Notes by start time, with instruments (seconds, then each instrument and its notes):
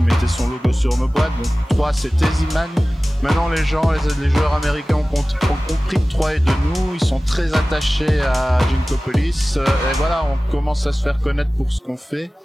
0.00 sub bass E2
0.11 kick, clap
0.38 sub bass A1, open hi-hat
0.64 kick
0.78 sub bass A1
0.91 open hi-hat
1.18 sub bass A1, kick, clap
1.44 sub bass A1, open hi-hat
1.71 sub bass G1, kick, ride
1.97 open hi-hat, ride
2.11 sub bass D2
2.24 kick, clap, ride
2.50 sub bass G1, open hi-hat, ride
2.77 kick, ride
2.90 sub bass G1
3.04 open hi-hat, ride
3.30 sub bass G1, kick, clap, ride
3.57 sub bass G1, open hi-hat, ride
3.83 sub bass G1, kick, ride
3.97 clap
4.10 open hi-hat, ride
4.23 sub bass D2
4.36 kick, clap, ride
4.63 sub bass G1, open hi-hat, ride
4.89 kick, ride
5.03 sub bass G1
5.16 open hi-hat, ride
5.42 sub bass G1, kick, clap, ride
5.69 sub bass G1, open hi-hat, ride
5.95 sub bass G1, kick, ride
6.22 open hi-hat, ride
6.36 sub bass D2
6.49 kick, clap, ride
6.75 sub bass G1, open hi-hat, ride
7.02 kick, ride
7.15 sub bass G1
7.28 open hi-hat, ride
7.55 sub bass G1, kick, clap, ride
7.81 sub bass G1, open hi-hat, ride
8.08 sub bass G1, kick, ride
8.21 clap
8.34 open hi-hat, ride
8.48 sub bass D2
8.61 kick, clap, ride
8.88 sub bass G1, open hi-hat, ride
9.14 kick, ride
9.28 sub bass G1
9.41 open hi-hat, ride
9.67 sub bass G1, kick, clap, ride
9.94 sub bass G1, open hi-hat, ride
10.20 sub bass A1